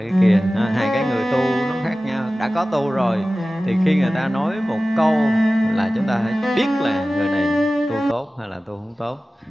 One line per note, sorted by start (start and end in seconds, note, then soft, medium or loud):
0.10 0.31 F#3 loud
0.33 0.56 G3 medium
0.57 0.79 A3 medium
0.80 1.01 C#4 medium
1.02 1.85 B3 medium
1.86 2.93 A3 medium
2.94 3.15 F#3 medium
3.16 3.36 G3 medium
3.37 3.58 E3 medium
3.59 4.02 F#3 medium
4.03 4.24 E3 medium
4.25 4.46 G3 medium
4.46 5.99 A3 medium
5.98 6.19 G3 medium
6.19 6.41 A3 medium
6.43 6.63 B3 medium
6.62 7.05 C#4 medium
7.06 7.89 D4 medium
7.91 8.11 C#4 medium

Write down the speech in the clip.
cái kia. Hai cái người tu nó khác nhau. Đã có tu rồi, thì khi người ta nói một câu là chúng ta phải biết là người này tu tốt hay là tu không tốt.